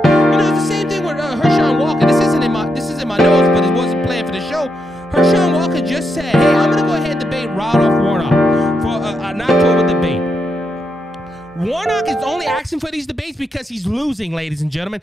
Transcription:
Already playing: A4 F5
0.04 D#3 A#3 F4 G4 D5
1.44 D#3 A#3 F4 G4 F5
2.01 D#3 A#3 F4 G4 D5
3.19 F3 C4 G4 A4 D5
5.16 F3 C4 G4 A4 D5
6.34 D#3 A#3 F4 G4 C#5
6.41 D5
7.73 D#3 A#3 F4 G4 D5
8.31 D#3 A#3 F4 G4 D5
9.49 F3 C4 G4 A4 D5
11.86 A4 F5
12.08 G5
12.47 C5 A5

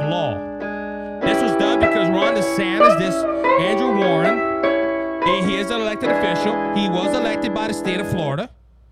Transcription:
Already playing: G#3 D4 G#4
0.02 E2
0.60 E2 G#3
1.21 A2 E3 C#4 E4 G4
1.60 C#4
1.80 A2 E5
2.21 E4 C#5
2.42 A2
2.80 E5
3.03 A2 C#4
3.28 D5
3.44 C#5
3.63 A2 G4
3.90 B4
4.02 C#4 C#5
4.23 A2 E5
4.63 E4 C#5
4.82 A2
5.22 C#5
5.43 A2 C#4
6.03 E2 E3 G#3 D4 G#4
6.42 G#3
6.65 E2
7.02 D4
7.24 E2
7.84 E2 G#3

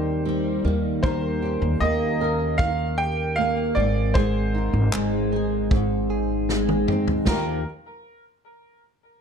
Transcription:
Already playing: D#2 D#3 G3 C4 D#4 G4 C5
0.25 G3 C4
0.65 D#2 D#3 A#3
1.03 D#3 A#3 G4 A#4 C5, kick
1.42 C#4 G4
1.62 D#2
1.80 D#2 A#3 G4 D#5
2.20 C#4 A#4
2.58 D#3 A#3 F5, kick
2.98 G4 G5
3.36 A#3 F5
3.75 G#1 G#2 C4 D5
4.14 G#2 C4 G#4 C5, kick
4.54 D#4
4.74 G#1
4.93 G#1 G#3 G#4, clap
5.32 D#4 G#4
5.71 G#2 C4, kick
6.10 G#4
6.49 G#3 C4, snare
6.69 high tom
6.88 C4 D#4, mid tom
7.08 floor tom
7.27 D#2 D#3 F3 A#3 D#4 G4 A#4, kick, snare, china

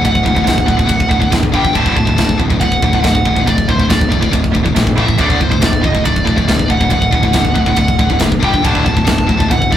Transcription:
0.05 D1 D2 A2 F#5, kick, ride bell
0.15 kick
0.25 D1 D2 A2, kick
0.35 D2 A2, kick
0.44 D1 D2 A2, kick, ride bell
0.48 snare
0.58 kick
0.66 D2 A2, kick
0.77 D2 A2, kick
0.87 D1 D2 A2, kick, ride bell
1.00 kick
1.09 D2 A2, kick
1.20 D2 A2, kick
1.32 D1 D2 A2, kick, snare, ride bell
1.43 kick
1.53 G1 G2 D3 G3 G5, kick
1.65 G2 D3, kick
1.74 D1 D2 A2 D3 A5, kick, ride bell
1.86 kick
1.96 D1 D2 A2 A5, kick
2.07 D2 A2, kick
2.18 D1 D2 A2, kick, snare, ride bell
2.29 kick
2.39 D1 D2 A2, kick
2.50 D2 A2, kick
2.60 D1 D2 A2 F#5, kick, ride bell
2.72 kick
2.82 D1 D2 A2, kick
2.93 D2 A2, kick
3.03 D1 D2 A2 F#5, kick, snare, ride bell
3.15 kick
3.25 D1 D2 A2, kick
3.35 D2 A2, kick
3.46 D1 D2 A2 D5, kick, ride bell
3.58 kick
3.68 D1 D2 A2 C5, kick
3.78 D2 A2, kick
3.89 D1 D2 A2 D5, kick, snare, ride bell
4.01 kick
4.09 D2 A2, kick
4.20 D2 A2, kick
4.32 D1 D2 A2, kick, ride bell
4.44 kick
4.52 D2 A2, kick
4.63 D2 A2, kick
4.75 A#1 D2 A2, kick, snare, ride bell
4.87 kick
4.96 A1 A2 E3 A3, kick
5.00 E5
5.07 A2 E3, kick
5.18 D1 D2 A2 D3 D5, kick, ride bell
5.30 kick
5.40 D1 D2 A2 C5, kick
5.50 D2 A2, kick
5.61 D1 D2 A2 D5, kick, snare, ride bell
5.73 kick
5.81 D1 D2 A2 D#5, kick
5.92 D2 A2, kick
6.04 D1 D2 A2 D5, kick, ride bell
6.16 kick
6.25 D1 D2 A2, kick
6.36 D2 A2, kick
6.48 D1 D2 A2, kick, snare, ride bell
6.59 kick
6.70 D1 D2 A2 F#5, kick
6.81 D2 A2, kick
6.90 D1 D2 A2 F#5, kick, ride bell
7.02 kick
7.12 D1 D2 A2, kick
7.23 D2 A2, kick
7.33 D1 D2 A2, kick, snare, ride bell
7.45 kick
7.55 D2 A2, kick
7.66 D2 A2, kick
7.76 D1 D2 A2, kick, ride bell
7.88 kick
7.99 D2 A2, kick
8.10 D2 A2, kick
8.20 F#1 D2 A2, kick, snare, ride bell
8.32 kick
8.42 G1 G2 D3 G3 G5, kick
8.54 G2 D3, kick
8.64 D1 D2 A2 D3 A5, kick, ride bell
8.75 kick
8.85 D1 D2 A2 A5, kick
8.97 D2 A2, kick
9.07 D1 D2 A2, kick, snare, ride bell
9.18 kick
9.28 D1 D2 A2, kick
9.39 D2 A2, kick
9.51 D1 D2 A2 F#5, kick, ride bell
9.62 kick
9.72 D1 D2 A2 D5, kick

